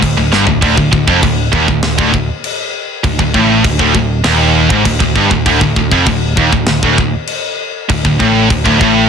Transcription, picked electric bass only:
0.02 0.16 D1 medium
0.17 0.31 D1 medium
0.32 0.46 G1 medium
0.48 0.61 D1 medium
0.62 0.76 D1 loud
0.77 0.91 D1 medium
0.93 1.07 D1 medium
1.08 1.22 F1 medium
1.23 1.51 D1 medium
1.53 1.67 D#1 loud
1.69 1.82 D1 medium
1.84 1.97 D1 medium
1.98 2.12 D1 medium
2.14 2.28 D1 medium
3.04 3.18 D1 medium
3.19 3.33 D1 medium
3.34 3.62 A1 medium
3.65 3.79 D1 medium
3.79 3.93 D1 medium
3.94 4.23 D1 medium
4.25 4.67 D#1 medium
4.70 4.84 G#1 loud
4.85 5.00 D1 medium
5.00 5.15 D1 medium
5.15 5.30 G1 loud
5.31 5.45 D1 medium
5.46 5.60 D1 medium
5.61 5.75 D1 medium
5.76 5.90 D1 medium
5.91 6.06 F1 loud
6.07 6.35 D1 medium
6.37 6.51 D#1 loud
6.53 6.67 D1 medium
6.68 6.82 D1 medium
6.83 6.97 D1 medium
6.98 7.12 D1 medium
7.90 8.04 D1 medium
8.05 8.19 D1 medium
8.20 8.48 A1 medium
8.50 8.64 D1 medium
8.66 8.79 D1 medium
8.81 9.09 A1 medium

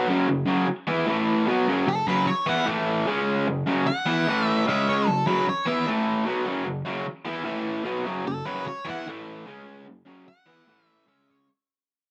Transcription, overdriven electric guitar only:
0.08 0.26 F#2 medium
0.08 0.27 C#3 loud
0.08 0.27 F#3 loud
0.28 0.43 F#2 medium
0.28 0.43 C#3 medium
0.46 0.65 F#2 medium
0.46 0.66 C#3 loud
0.46 0.66 F#3 loud
0.68 muted overdriven electric guitar stroke medium
0.87 1.06 E3 loud
0.87 1.06 B3 loud
0.87 1.06 E4 loud
1.06 1.45 A2 loud
1.06 1.46 E3 loud
1.06 1.47 A3 loud
1.47 1.66 B2 medium
1.47 1.66 F#3 medium
1.47 1.67 B3 loud
1.67 1.86 F#2 loud
1.67 1.86 C#3 loud
1.67 1.87 F#3 loud
1.87 2.02 F#2 medium
1.87 2.02 C#3 medium
2.07 2.25 F#2 medium
2.07 2.27 C#3 medium
2.07 2.27 F#3 loud
2.27 muted overdriven electric guitar stroke medium
2.46 2.65 E3 loud
2.46 2.66 B3 loud
2.46 2.66 E4 loud
2.66 3.05 A2 loud
2.66 3.05 E3 loud
2.66 3.06 A3 loud
3.07 3.45 C#3 medium
3.07 3.46 G#3 loud
3.07 3.46 C#4 medium
3.48 3.63 F#2 medium
3.48 3.63 C#3 medium
3.67 3.86 F#2 medium
3.67 3.86 C#3 medium
3.67 3.87 F#3 medium
3.88 muted overdriven electric guitar stroke medium
4.06 4.25 E3 medium
4.06 4.26 B3 loud
4.06 4.26 E4 loud
4.28 4.66 A2 loud
4.28 4.66 E3 loud
4.28 4.67 A3 loud
4.66 5.05 C#3 loud
4.66 5.06 G#3 medium
4.66 5.06 C#4 loud
5.08 5.22 F#2 medium
5.08 5.23 C#3 medium
5.27 5.45 F#2 loud
5.27 5.46 C#3 medium
5.27 5.46 F#3 loud
5.48 muted overdriven electric guitar stroke medium
5.66 5.85 E3 medium
5.66 5.86 B3 loud
5.66 5.86 E4 loud
5.87 6.25 A2 loud
5.87 6.26 E3 loud
5.87 6.26 A3 loud
6.26 6.45 B2 medium
6.26 6.45 F#3 loud
6.26 6.46 B3 medium
6.45 6.64 F#2 medium
6.45 6.64 C#3 loud
6.45 6.66 F#3 loud
6.65 6.81 F#2 medium
6.65 6.81 C#3 medium
6.85 7.05 F#2 medium
6.85 7.05 C#3 loud
6.85 7.05 F#3 loud
7.07 muted overdriven electric guitar stroke medium
7.25 7.44 E3 loud
7.25 7.45 B3 loud
7.25 7.45 E4 loud
7.45 7.84 A2 medium
7.45 7.85 E3 loud
7.45 7.85 A3 loud
7.84 8.04 B2 medium
7.84 8.04 F#3 loud
7.84 8.05 B3 loud
8.04 8.24 F#2 loud
8.04 8.24 C#3 loud
8.04 8.25 F#3 loud
8.25 8.41 F#2 medium
8.25 8.41 C#3 medium
8.46 8.65 F#2 medium
8.46 8.65 C#3 loud
8.46 8.66 F#3 loud
8.66 muted overdriven electric guitar stroke medium
8.85 9.04 E3 loud
8.85 9.05 B3 loud
8.85 9.05 E4 loud
9.06 9.45 A2 medium
9.06 9.45 E3 loud
9.06 9.46 A3 loud
9.46 9.85 C#3 medium
9.46 9.85 G#3 loud
9.46 9.86 C#4 loud
9.87 10.02 F#2 medium
9.87 10.02 C#3 medium
10.06 10.25 F#2 medium
10.06 10.25 C#3 loud
10.06 10.26 F#3 loud
10.27 muted overdriven electric guitar stroke medium
10.46 10.65 E3 loud
10.46 10.66 B3 loud
10.46 10.66 E4 loud
10.66 11.05 A2 medium
10.66 11.06 E3 loud
10.66 11.06 A3 loud
11.06 11.45 C#3 loud
11.06 11.46 G#3 medium
11.06 11.46 C#4 loud

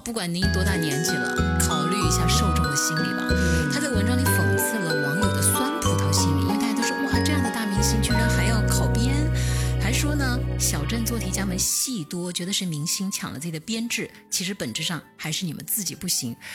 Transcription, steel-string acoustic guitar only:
0.42 1.00 E3 medium
0.75 0.91 D#4 soft
0.91 2.02 F#4 soft
1.08 2.98 B3 medium
1.38 1.96 G#3 medium
1.38 2.35 G#4 medium
2.03 2.31 F#4 soft
2.34 2.92 D#3 medium
2.67 3.94 D#4 medium
2.99 6.18 B3 medium
3.31 3.88 F#3 medium
3.31 4.23 B4 medium
3.95 4.27 D#4 medium

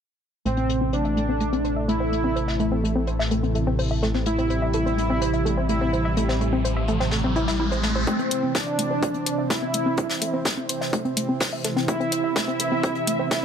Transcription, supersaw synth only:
0.46 0.89 C4 medium
0.93 1.79 D4 loud
1.88 2.74 E4 loud
4.26 4.70 E4 loud
4.74 5.60 E4 loud
5.69 6.55 E4 loud
8.07 8.51 C4 loud
8.55 9.41 D4 loud
9.50 10.36 E4 loud
11.88 12.32 E4 loud
12.36 13.22 E4 loud
13.31 13.45 E4 loud

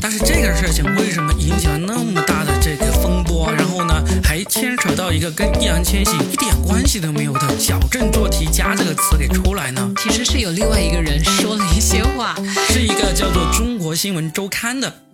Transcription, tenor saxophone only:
1.50 1.59 G4 medium
1.65 1.77 G4 medium
2.15 2.24 G4 medium
2.48 2.92 G4 loud
11.90 11.99 G4 medium
12.04 12.17 G4 medium
12.56 12.64 G4 medium
12.89 13.32 G4 loud
13.35 13.57 F#4 medium

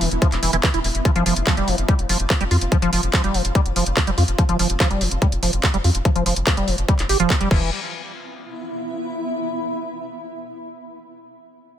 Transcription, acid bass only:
0.01 0.09 E3 medium
0.22 0.27 F3 medium
0.43 0.51 E3 medium
0.53 0.56 E3 loud
0.64 0.69 E3 loud
0.74 0.79 E4 medium
1.05 1.11 F3 medium
1.16 1.24 F3 loud
1.26 1.34 F3 medium
1.47 1.55 F3 medium
1.57 1.69 G3 medium
1.68 1.76 F3 medium
1.89 1.94 G3 medium
2.09 2.18 F3 medium
2.30 2.33 F3 loud
2.41 2.44 G3 loud
2.51 2.57 F4 medium
2.72 2.77 F3 medium
2.82 2.90 F3 loud
2.93 3.01 F3 medium
3.14 3.22 F3 medium
3.24 3.36 G3 medium
3.34 3.43 F3 medium
3.55 3.61 G3 medium
3.76 3.84 F3 medium
3.97 4.00 F3 loud
4.07 4.11 G3 loud
4.18 4.23 F4 medium
4.38 4.44 F3 medium
4.49 4.57 F3 loud
4.59 4.68 F3 medium
4.80 4.88 F3 medium
4.91 5.02 G3 medium
5.01 5.09 F3 medium
5.22 5.27 G3 medium
5.43 5.51 F3 medium
5.63 5.67 F3 loud
5.74 5.77 G3 loud
5.84 5.90 F4 medium
6.05 6.11 F3 medium
6.16 6.24 F3 loud
6.26 6.34 F3 medium
6.47 6.55 F3 medium
6.57 6.69 G3 medium
6.68 6.76 F3 medium
6.88 6.94 G3 medium
7.09 7.18 G4 medium
7.20 7.32 F3 loud
7.30 7.36 C4 medium
7.41 7.49 G3 loud
7.51 7.70 E3 medium

